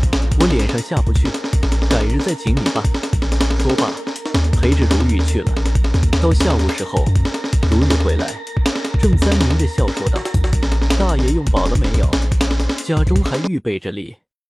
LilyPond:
<<
  \new Staff \with { instrumentName = "Synth texture" } { \time 4/4 \key ees \dorian \tempo 4 = 160 <bes' bes''>1~ | <bes' bes''>1~ | <bes' bes''>1~ | <bes' bes''>1~ |
<bes' bes''>1~ | <bes' bes''>1~ | <bes' bes''>1 | <c'' c'''>1~ |
<c'' c'''>1 | }
  \new Staff \with { instrumentName = "808-style bass" } { \clef bass \time 4/4 \key ees \dorian bes,,16 bes,,4. r4 des,8 r8. | r16 bes,,4. r2 r16 | r16 bes,,4. r4. r16 ees,8 | ees,2~ ees,16 r16 bes,,4~ bes,,16 ees,16~ |
ees,16 ees,4. r4 ges,8 r8. | r16 ees,4. r2 r16 | r16 ees,4. r4. r16 bes,,8 | bes,,2~ bes,,16 r16 f,,4~ f,,16 bes,,16~ |
bes,,16 bes,,4. r4 des,8 r8. | }
  \new DrumStaff \with { instrumentName = "Drums" } \drummode { \time 4/4 <hh bd>16 <hh sn>16 hh16 <hh bd>16 <hh sn>16 sn16 <hh sn>16 sn16 hh8 <hh bd>16 hh16 <hh bd>16 sn16 <hh sn>16 sn16 | <hh bd>16 sn16 <hh sn>16 sn16 <hh sn>16 sn16 hh16 sn16 hh8 <hh bd>16 sn16 <hh sn>16 sn16 <hh bd>16 sn16 | <hh sn>16 <hh bd>16 sn16 <hh sn>16 <hh sn>16 sn16 <hh sn>16 sn16 <hh sn>16 sn16 hh16 sn16 hh16 sn16 <hh sn>16 hh16 | <hh bd>16 sn16 <hh sn>16 sn16 <hh sn>16 sn16 hh16 sn16 hh8 <hh bd>16 sn16 <hh sn>16 <hh bd>16 sn16 <hh sn>16 |
<hh bd>16 <hh sn>16 hh16 <hh bd>16 <hh sn>16 sn16 <hh sn>16 sn16 hh8 <hh bd>16 hh16 <hh bd>16 sn16 <hh sn>16 sn16 | <hh bd>16 sn16 <hh sn>16 sn16 <hh sn>16 sn16 hh16 sn16 hh8 hh16 bd16 <hh sn>16 sn16 <hh sn>16 bd16 | <hh bd>16 bd16 <hh sn>16 <hh sn>16 <hh sn>16 sn16 hh8 <hh bd>16 sn16 <hh sn>16 <hh bd>16 sn16 <hh sn>16 <hh bd>16 sn16 | <hh bd>16 sn16 <hh sn>16 sn16 <hh sn>16 sn16 hh16 sn16 hh8 <hh bd>16 sn16 <hh sn>16 <hh bd>16 sn16 <hh sn>16 |
<hh bd>16 <hh sn>16 hh16 <hh bd>16 <hh sn>16 sn16 <hh sn>16 sn16 hh8 <hh bd>16 hh16 <hh bd>16 sn16 <hh sn>16 sn16 | }
>>